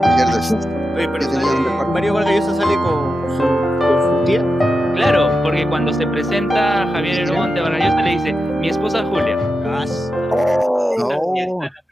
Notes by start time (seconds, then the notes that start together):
0.03 E2 G5
0.27 E3
0.51 G3
0.75 C#4
0.99 A#4
1.23 G4
1.44 A#4 C6
1.67 G3
1.88 E3
2.08 G3
2.26 E3 A#5
2.47 G3
2.63 F2 C6
2.85 C3
3.03 F3
3.23 C4
3.40 A4 C5
3.63 F4
3.81 A4 D5
4.04 F3
4.23 C3
4.43 F3
4.60 C3 D#5
4.84 F3
5.02 D2 D5
5.29 D3
5.52 F3
5.78 A#3
6.03 A#4
6.28 F4
6.50 A#4 G5
6.74 F3
6.95 D3
7.16 F3
7.36 D3 F5
7.61 F3
7.80 D#2 G5
8.06 D#3
8.26 G3
8.49 C4
8.71 G4
8.94 C4
9.15 F2 D5
9.41 C3
9.65 A3
9.90 C4
10.13 F4 C5
10.42 A4